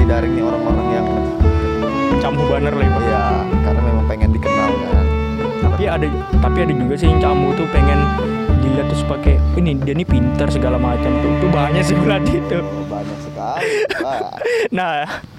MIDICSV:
0, 0, Header, 1, 6, 480
1, 0, Start_track
1, 0, Tempo, 469484
1, 1434, Time_signature, 6, 3, 24, 8
1, 7192, Tempo, 482315
1, 8632, Tempo, 524934
1, 9592, Tempo, 568720
1, 10072, Tempo, 585938
1, 13735, End_track
2, 0, Start_track
2, 0, Title_t, "Kamancheh"
2, 0, Program_c, 0, 110
2, 22, Note_on_c, 0, 64, 79
2, 500, Note_on_c, 0, 62, 74
2, 515, Note_off_c, 0, 64, 0
2, 746, Note_on_c, 0, 66, 81
2, 761, Note_off_c, 0, 62, 0
2, 1271, Note_off_c, 0, 66, 0
2, 1448, Note_on_c, 0, 69, 98
2, 1860, Note_on_c, 0, 74, 71
2, 1875, Note_off_c, 0, 69, 0
2, 1921, Note_on_c, 0, 73, 94
2, 1936, Note_off_c, 0, 74, 0
2, 2160, Note_on_c, 0, 71, 90
2, 2175, Note_off_c, 0, 73, 0
2, 2398, Note_off_c, 0, 71, 0
2, 2413, Note_on_c, 0, 71, 83
2, 2628, Note_off_c, 0, 71, 0
2, 2644, Note_on_c, 0, 69, 78
2, 2886, Note_on_c, 0, 67, 86
2, 2902, Note_off_c, 0, 69, 0
2, 3121, Note_off_c, 0, 67, 0
2, 3129, Note_on_c, 0, 67, 87
2, 3371, Note_on_c, 0, 66, 77
2, 3386, Note_off_c, 0, 67, 0
2, 3582, Note_on_c, 0, 69, 77
2, 3597, Note_off_c, 0, 66, 0
2, 4129, Note_off_c, 0, 69, 0
2, 4550, Note_on_c, 0, 73, 96
2, 4789, Note_on_c, 0, 71, 84
2, 4804, Note_off_c, 0, 73, 0
2, 4961, Note_off_c, 0, 71, 0
2, 4975, Note_on_c, 0, 71, 59
2, 5022, Note_on_c, 0, 69, 78
2, 5038, Note_off_c, 0, 71, 0
2, 5496, Note_off_c, 0, 69, 0
2, 5503, Note_on_c, 0, 69, 79
2, 5565, Note_on_c, 0, 71, 63
2, 5581, Note_off_c, 0, 69, 0
2, 5629, Note_on_c, 0, 69, 85
2, 5645, Note_off_c, 0, 71, 0
2, 5762, Note_on_c, 0, 66, 60
2, 5777, Note_off_c, 0, 69, 0
2, 5834, Note_on_c, 0, 67, 62
2, 5849, Note_off_c, 0, 66, 0
2, 5916, Note_on_c, 0, 66, 58
2, 5932, Note_off_c, 0, 67, 0
2, 6000, Note_on_c, 0, 67, 67
2, 6015, Note_off_c, 0, 66, 0
2, 6085, Note_on_c, 0, 66, 65
2, 6100, Note_off_c, 0, 67, 0
2, 6172, Note_on_c, 0, 67, 62
2, 6188, Note_off_c, 0, 66, 0
2, 6264, Note_on_c, 0, 66, 66
2, 6280, Note_off_c, 0, 67, 0
2, 6342, Note_on_c, 0, 67, 61
2, 6357, Note_off_c, 0, 66, 0
2, 6433, Note_on_c, 0, 66, 60
2, 6448, Note_off_c, 0, 67, 0
2, 6508, Note_on_c, 0, 67, 58
2, 6524, Note_off_c, 0, 66, 0
2, 6607, Note_on_c, 0, 66, 72
2, 6622, Note_off_c, 0, 67, 0
2, 6970, Note_off_c, 0, 66, 0
2, 7199, Note_on_c, 0, 66, 92
2, 7668, Note_on_c, 0, 69, 95
2, 7683, Note_off_c, 0, 66, 0
2, 7918, Note_on_c, 0, 67, 94
2, 7933, Note_off_c, 0, 69, 0
2, 8332, Note_on_c, 0, 71, 63
2, 8347, Note_off_c, 0, 67, 0
2, 8402, Note_on_c, 0, 69, 83
2, 8417, Note_off_c, 0, 71, 0
2, 8647, Note_on_c, 0, 62, 85
2, 8661, Note_off_c, 0, 69, 0
2, 9600, Note_off_c, 0, 62, 0
2, 10070, Note_on_c, 0, 62, 80
2, 12878, Note_off_c, 0, 62, 0
2, 13735, End_track
3, 0, Start_track
3, 0, Title_t, "Santur"
3, 0, Program_c, 1, 15
3, 0, Note_on_c, 1, 64, 68
3, 0, Note_on_c, 1, 67, 62
3, 483, Note_on_c, 1, 62, 64
3, 702, Note_on_c, 1, 66, 67
3, 764, Note_off_c, 1, 67, 0
3, 795, Note_off_c, 1, 64, 0
3, 799, Note_on_c, 1, 64, 60
3, 860, Note_off_c, 1, 66, 0
3, 865, Note_on_c, 1, 66, 75
3, 1455, Note_on_c, 1, 69, 81
3, 2160, Note_on_c, 1, 71, 79
3, 2870, Note_on_c, 1, 67, 76
3, 2931, Note_off_c, 1, 66, 0
3, 2949, Note_off_c, 1, 67, 0
3, 2953, Note_on_c, 1, 67, 54
3, 3022, Note_off_c, 1, 67, 0
3, 3026, Note_on_c, 1, 67, 63
3, 3120, Note_off_c, 1, 67, 0
3, 3124, Note_on_c, 1, 67, 56
3, 3188, Note_off_c, 1, 67, 0
3, 3192, Note_on_c, 1, 67, 63
3, 3258, Note_off_c, 1, 67, 0
3, 3262, Note_on_c, 1, 67, 53
3, 3329, Note_off_c, 1, 67, 0
3, 3333, Note_on_c, 1, 67, 61
3, 3398, Note_off_c, 1, 67, 0
3, 3402, Note_on_c, 1, 67, 55
3, 3582, Note_off_c, 1, 69, 0
3, 3586, Note_on_c, 1, 69, 68
3, 3879, Note_off_c, 1, 71, 0
3, 3883, Note_on_c, 1, 71, 60
3, 4299, Note_off_c, 1, 62, 0
3, 4354, Note_off_c, 1, 64, 0
3, 4555, Note_on_c, 1, 73, 86
3, 5029, Note_off_c, 1, 69, 0
3, 5033, Note_on_c, 1, 69, 61
3, 5527, Note_off_c, 1, 69, 0
3, 5531, Note_on_c, 1, 69, 58
3, 6572, Note_on_c, 1, 66, 81
3, 6634, Note_off_c, 1, 67, 0
3, 6676, Note_off_c, 1, 71, 0
3, 7166, Note_off_c, 1, 73, 0
3, 7199, Note_off_c, 1, 66, 0
3, 7203, Note_on_c, 1, 66, 80
3, 7439, Note_on_c, 1, 67, 73
3, 7499, Note_off_c, 1, 66, 0
3, 7656, Note_off_c, 1, 69, 0
3, 7660, Note_on_c, 1, 69, 81
3, 7890, Note_off_c, 1, 67, 0
3, 7894, Note_on_c, 1, 67, 76
3, 8639, Note_on_c, 1, 62, 62
3, 10061, Note_off_c, 1, 62, 0
3, 10064, Note_on_c, 1, 62, 81
3, 10343, Note_off_c, 1, 69, 0
3, 10712, Note_off_c, 1, 67, 0
3, 13122, Note_off_c, 1, 62, 0
3, 13735, End_track
4, 0, Start_track
4, 0, Title_t, "Cello section"
4, 0, Program_c, 2, 48
4, 0, Note_on_c, 2, 52, 75
4, 473, Note_off_c, 2, 52, 0
4, 473, Note_on_c, 2, 50, 67
4, 714, Note_off_c, 2, 50, 0
4, 717, Note_on_c, 2, 54, 71
4, 1256, Note_off_c, 2, 54, 0
4, 1433, Note_on_c, 2, 57, 87
4, 1880, Note_off_c, 2, 57, 0
4, 1925, Note_on_c, 2, 61, 82
4, 2159, Note_on_c, 2, 59, 77
4, 2160, Note_off_c, 2, 61, 0
4, 2384, Note_off_c, 2, 59, 0
4, 2396, Note_on_c, 2, 59, 75
4, 2619, Note_off_c, 2, 59, 0
4, 2635, Note_on_c, 2, 57, 75
4, 2869, Note_on_c, 2, 55, 77
4, 2875, Note_off_c, 2, 57, 0
4, 3110, Note_off_c, 2, 55, 0
4, 3122, Note_on_c, 2, 55, 76
4, 3343, Note_off_c, 2, 55, 0
4, 3356, Note_on_c, 2, 54, 67
4, 3596, Note_off_c, 2, 54, 0
4, 3603, Note_on_c, 2, 57, 66
4, 4140, Note_off_c, 2, 57, 0
4, 4554, Note_on_c, 2, 61, 81
4, 4778, Note_off_c, 2, 61, 0
4, 4788, Note_on_c, 2, 59, 72
4, 5032, Note_off_c, 2, 59, 0
4, 5037, Note_on_c, 2, 57, 70
4, 5509, Note_off_c, 2, 57, 0
4, 5521, Note_on_c, 2, 57, 64
4, 5616, Note_off_c, 2, 57, 0
4, 5628, Note_on_c, 2, 57, 52
4, 5743, Note_off_c, 2, 57, 0
4, 6513, Note_on_c, 2, 55, 59
4, 6580, Note_off_c, 2, 55, 0
4, 6587, Note_on_c, 2, 54, 78
4, 6960, Note_off_c, 2, 54, 0
4, 7201, Note_on_c, 2, 54, 75
4, 7865, Note_off_c, 2, 54, 0
4, 7917, Note_on_c, 2, 55, 77
4, 8394, Note_off_c, 2, 55, 0
4, 8397, Note_on_c, 2, 57, 81
4, 8639, Note_off_c, 2, 57, 0
4, 8646, Note_on_c, 2, 50, 73
4, 9564, Note_off_c, 2, 50, 0
4, 10057, Note_on_c, 2, 50, 99
4, 12865, Note_off_c, 2, 50, 0
4, 13735, End_track
5, 0, Start_track
5, 0, Title_t, "Upright bass"
5, 0, Program_c, 3, 32
5, 0, Note_on_c, 3, 38, 83
5, 547, Note_off_c, 3, 38, 0
5, 712, Note_on_c, 3, 38, 86
5, 1273, Note_off_c, 3, 38, 0
5, 1430, Note_on_c, 3, 38, 84
5, 1992, Note_off_c, 3, 38, 0
5, 2160, Note_on_c, 3, 38, 91
5, 2718, Note_off_c, 3, 38, 0
5, 2886, Note_on_c, 3, 38, 86
5, 3442, Note_off_c, 3, 38, 0
5, 3608, Note_on_c, 3, 38, 89
5, 4163, Note_off_c, 3, 38, 0
5, 4310, Note_on_c, 3, 38, 86
5, 4872, Note_off_c, 3, 38, 0
5, 5033, Note_on_c, 3, 38, 92
5, 5593, Note_off_c, 3, 38, 0
5, 5744, Note_on_c, 3, 38, 84
5, 6308, Note_off_c, 3, 38, 0
5, 6469, Note_on_c, 3, 38, 96
5, 7030, Note_off_c, 3, 38, 0
5, 7197, Note_on_c, 3, 38, 84
5, 7746, Note_off_c, 3, 38, 0
5, 7905, Note_on_c, 3, 38, 97
5, 8473, Note_off_c, 3, 38, 0
5, 8637, Note_on_c, 3, 38, 87
5, 9189, Note_off_c, 3, 38, 0
5, 9339, Note_on_c, 3, 38, 93
5, 9912, Note_off_c, 3, 38, 0
5, 10060, Note_on_c, 3, 38, 81
5, 12869, Note_off_c, 3, 38, 0
5, 13735, End_track
6, 0, Start_track
6, 0, Title_t, "Tombak"
6, 228, Note_on_c, 9, 63, 63
6, 330, Note_off_c, 9, 63, 0
6, 476, Note_on_c, 9, 62, 23
6, 579, Note_off_c, 9, 62, 0
6, 701, Note_on_c, 9, 63, 63
6, 804, Note_off_c, 9, 63, 0
6, 1193, Note_on_c, 9, 63, 63
6, 1295, Note_off_c, 9, 63, 0
6, 1432, Note_on_c, 9, 64, 92
6, 1534, Note_off_c, 9, 64, 0
6, 1684, Note_on_c, 9, 63, 59
6, 1786, Note_off_c, 9, 63, 0
6, 1922, Note_on_c, 9, 62, 24
6, 2024, Note_off_c, 9, 62, 0
6, 2163, Note_on_c, 9, 63, 63
6, 2266, Note_off_c, 9, 63, 0
6, 2640, Note_on_c, 9, 63, 58
6, 2743, Note_off_c, 9, 63, 0
6, 2880, Note_on_c, 9, 64, 80
6, 2982, Note_off_c, 9, 64, 0
6, 3133, Note_on_c, 9, 63, 61
6, 3235, Note_off_c, 9, 63, 0
6, 3373, Note_on_c, 9, 62, 21
6, 3475, Note_off_c, 9, 62, 0
6, 3606, Note_on_c, 9, 63, 60
6, 3708, Note_off_c, 9, 63, 0
6, 3848, Note_on_c, 9, 62, 20
6, 3950, Note_off_c, 9, 62, 0
6, 4083, Note_on_c, 9, 63, 57
6, 4185, Note_off_c, 9, 63, 0
6, 4313, Note_on_c, 9, 64, 74
6, 4416, Note_off_c, 9, 64, 0
6, 4801, Note_on_c, 9, 62, 22
6, 4904, Note_off_c, 9, 62, 0
6, 5041, Note_on_c, 9, 63, 57
6, 5144, Note_off_c, 9, 63, 0
6, 5530, Note_on_c, 9, 63, 56
6, 5632, Note_off_c, 9, 63, 0
6, 5754, Note_on_c, 9, 64, 74
6, 5856, Note_off_c, 9, 64, 0
6, 5999, Note_on_c, 9, 63, 52
6, 6101, Note_off_c, 9, 63, 0
6, 6238, Note_on_c, 9, 62, 25
6, 6341, Note_off_c, 9, 62, 0
6, 6481, Note_on_c, 9, 63, 59
6, 6583, Note_off_c, 9, 63, 0
6, 6961, Note_on_c, 9, 63, 60
6, 7063, Note_off_c, 9, 63, 0
6, 7195, Note_on_c, 9, 64, 76
6, 7294, Note_off_c, 9, 64, 0
6, 7419, Note_on_c, 9, 63, 61
6, 7519, Note_off_c, 9, 63, 0
6, 7662, Note_on_c, 9, 62, 25
6, 7761, Note_off_c, 9, 62, 0
6, 7909, Note_on_c, 9, 63, 63
6, 8008, Note_off_c, 9, 63, 0
6, 8381, Note_on_c, 9, 63, 64
6, 8481, Note_off_c, 9, 63, 0
6, 8637, Note_on_c, 9, 64, 80
6, 8728, Note_off_c, 9, 64, 0
6, 8870, Note_on_c, 9, 63, 61
6, 8962, Note_off_c, 9, 63, 0
6, 9349, Note_on_c, 9, 63, 68
6, 9441, Note_off_c, 9, 63, 0
6, 9595, Note_on_c, 9, 63, 51
6, 9679, Note_off_c, 9, 63, 0
6, 9716, Note_on_c, 9, 62, 62
6, 9801, Note_off_c, 9, 62, 0
6, 9835, Note_on_c, 9, 63, 71
6, 9919, Note_off_c, 9, 63, 0
6, 9950, Note_on_c, 9, 62, 80
6, 10034, Note_off_c, 9, 62, 0
6, 10076, Note_on_c, 9, 64, 68
6, 10158, Note_off_c, 9, 64, 0
6, 13735, End_track
0, 0, End_of_file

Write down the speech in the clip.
di daring nih orang-orang yang camu banner lah ibarat. iya karena memang pengen dikenal kan tapi ada tapi ada juga sih yang camu tuh pengen dilihat tuh sebagai ini dia nih pinter segala macam tuh tuh banyak sih gue liat itu oh, banyak sekali nah